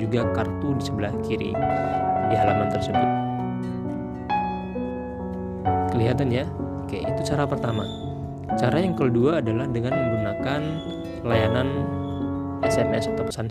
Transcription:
0.00 0.18 A2 soft
0.00 0.23 E3 soft
0.00 0.19 C#4 soft
0.00 0.18 E4 soft
0.00 0.23 E5 medium
0.20 2.90 F#2 medium
0.20 1.52 A4 soft
0.20 1.60 C#5 medium
0.68 1.56 C#3 soft
1.13 2.90 A3 soft
1.54 2.46 C#3 soft
1.54 1.63 E5 medium
1.62 1.71 F#5 medium
1.69 1.78 E5 medium
1.78 1.86 F#5 medium
1.84 1.93 E5 medium
1.93 2.01 F#5 medium
2.00 2.91 F#3 soft
2.00 2.09 E5 medium
2.08 2.17 F#5 medium
2.16 2.25 E5 medium
2.24 2.32 F#5 medium
2.31 2.40 E5 medium
2.39 2.48 F#5 medium
2.47 2.92 C#3 soft
2.47 2.90 E5 medium
2.93 5.62 B2 medium
2.93 4.27 D5 medium
2.93 3.81 F#5 medium
3.39 4.28 F#3 soft
3.85 5.63 D4 soft
4.29 5.18 F#3 soft
4.29 5.16 G#5 medium
4.75 5.64 B3 soft
5.19 5.65 F#3 soft
5.65 8.46 F#2 medium
5.65 7.04 A4 medium
5.65 7.11 F#5 medium
6.12 7.05 C#3 soft
6.59 8.47 C#4 soft
7.04 8.01 C#3 soft
7.04 8.47 A4 soft
7.04 8.45 E5 medium
7.54 8.48 A3 soft
8.03 8.49 C#3 soft
8.49 11.27 A2 soft
8.49 9.90 C#5 soft
8.49 9.41 F#5 medium
8.98 9.92 E3 soft
9.46 11.27 E4 soft
9.92 10.84 E3 soft
9.92 10.81 E5 medium
10.40 11.28 C#4 soft
10.86 11.30 E3 soft
11.31 13.31 F#2 medium
11.31 12.60 A4 medium
11.31 12.67 C#5 medium
11.76 12.63 C#3 soft
12.20 13.31 C#4 soft
12.63 13.31 C#3 soft
12.63 13.31 A4 medium
12.63 13.31 E5 medium
13.07 13.31 A3 soft

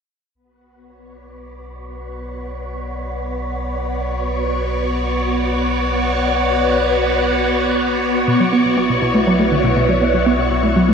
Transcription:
0.35 8.26 B1 medium
0.35 8.29 B3 medium
0.35 10.93 B3 medium
0.35 8.29 B4 medium
0.43 10.93 F#4 medium
0.75 10.93 C#5 medium
0.95 10.93 D5 medium
8.28 10.93 B1 medium
8.28 8.37 B2 medium
8.28 10.93 E4 medium
8.28 10.93 E5 medium
8.40 8.47 F#3 medium
8.53 8.59 B3 medium
8.65 8.69 F#3 medium
8.77 8.87 B3 medium
8.90 8.96 B2 medium
9.02 9.09 B2 medium
9.14 9.21 A3 medium
9.27 9.33 F#3 loud
9.39 9.49 A3 medium
9.52 9.56 D3 medium
9.64 9.74 B2 medium
9.77 9.86 B2 medium
9.89 9.95 F#3 medium
10.01 10.08 B3 medium
10.14 10.18 F#3 medium
10.26 10.36 B3 medium
10.39 10.45 B2 medium
10.51 10.57 B2 medium
10.63 10.70 A3 medium
10.76 10.82 F#3 medium
10.89 10.93 A3 medium

